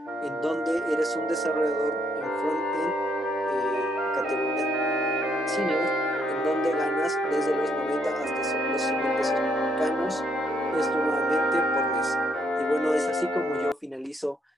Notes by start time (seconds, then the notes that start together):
0.06 A#2 D4 A#4 F5
1.16 A2
2.21 G2 D4 C5 A#5
2.74 G4
3.23 D4 D5 A#5
3.73 D#5
3.98 F5
4.23 C2 D#4 D#5 G5
4.74 F4
5.22 D#4 G4 C5 G5
5.70 F4
6.20 D#4 G4 G5
6.73 F4
7.24 D2 D4 D#4
8.00 C5
8.23 D#2 C4 D#5 G5
8.99 C5
9.23 D5
10.21 C4 C5 G5
10.48 A4
10.73 A#4
11.27 D#4
11.78 G4
12.33 F2 C4 F4 A4 F5
13.51 F4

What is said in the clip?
en donde eres un desarrollador en front-end eh, categoría senior, en donde ganas desde los 90 hasta los 100 mil pesos mexicanos, esto nuevamente por mes. Y bueno, es así como yo finalizo